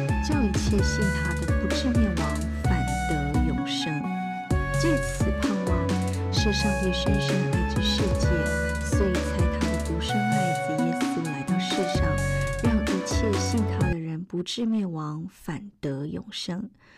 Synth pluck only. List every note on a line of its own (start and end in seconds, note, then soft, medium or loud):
0.00 0.32 F3 medium
0.00 0.78 C#4 medium
0.00 0.78 C#5 loud
0.32 0.78 G#3 medium
0.78 1.95 D3 medium
1.02 2.18 E3 medium
1.48 2.64 D4 loud
1.71 2.64 D5 loud
2.18 2.65 A3 medium
2.64 3.81 B2 medium
2.87 4.04 D3 medium
3.34 4.51 B3 medium
3.58 4.51 C#4 medium
4.04 4.51 F#3 loud
4.51 5.67 F#2 medium
4.74 5.90 C#3 medium
5.20 6.37 A3 medium
5.44 6.37 C#4 loud
5.90 6.37 F#3 medium
6.36 7.53 C#3 medium
6.60 7.76 F3 medium
7.06 8.23 C#4 medium
7.30 8.23 C#5 loud
7.76 8.23 G#3 loud
8.23 9.39 D3 loud
8.46 9.62 E3 medium
8.92 10.09 D4 loud
9.16 10.09 D5 loud
9.62 10.09 A3 medium
10.08 11.25 B2 medium
10.32 11.48 D3 medium
10.78 11.95 B3 medium
11.02 11.95 C#4 loud
11.48 11.95 F#3 loud
11.95 13.11 F#2 medium
12.18 13.34 C#3 medium
12.64 13.81 A3 medium
12.88 13.81 C#4 loud
13.35 13.81 F#3 medium
13.81 13.93 C#3 loud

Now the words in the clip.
叫一切信他的不至灭亡，反得永生。借此盼望，是上帝深深爱这世界，所以才他的独生爱子耶稣来到世上，让一切信他的人不至灭亡，反得永生。